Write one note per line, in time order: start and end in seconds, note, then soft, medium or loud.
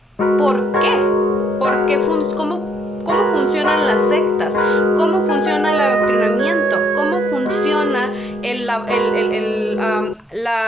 0.19 0.61 G#3 medium
0.19 0.62 F#4 medium
0.19 0.62 A#4 medium
0.19 0.63 B4 medium
0.73 1.43 G#3 medium
0.73 1.43 F#4 medium
0.73 1.44 A#4 medium
0.73 1.45 C#5 medium
1.64 2.75 G#3 medium
1.64 2.75 F#4 medium
1.64 2.76 A#4 medium
1.64 2.77 B4 medium
3.09 3.51 G#3 medium
3.09 3.51 F#4 medium
3.09 3.52 A#4 medium
3.09 3.53 B4 medium
3.64 4.33 G#3 medium
3.64 4.34 F#4 medium
3.64 4.34 A#4 medium
3.68 4.35 B4 medium
4.55 5.65 G#3 medium
4.55 5.65 F#4 medium
4.55 5.29 A#4 medium
4.55 5.29 B4 medium
5.29 5.46 G#5 medium
5.46 5.63 F#5 medium
5.66 5.82 D#5 medium
5.66 6.34 D#5 medium
5.83 6.02 B4 medium
6.00 7.10 G#3 medium
6.00 7.11 F#4 medium
6.00 7.11 A#4 medium
6.00 7.12 B4 medium
6.39 7.14 C#5 medium
7.13 7.47 B4 medium
7.45 8.55 G#3 medium
7.45 8.56 F#4 medium
7.45 8.15 G#4 medium
7.45 8.56 A#4 medium
7.45 8.57 B4 medium
8.89 10.00 G#3 medium
8.89 10.00 F#4 medium
8.89 10.01 A#4 medium
8.89 10.02 B4 medium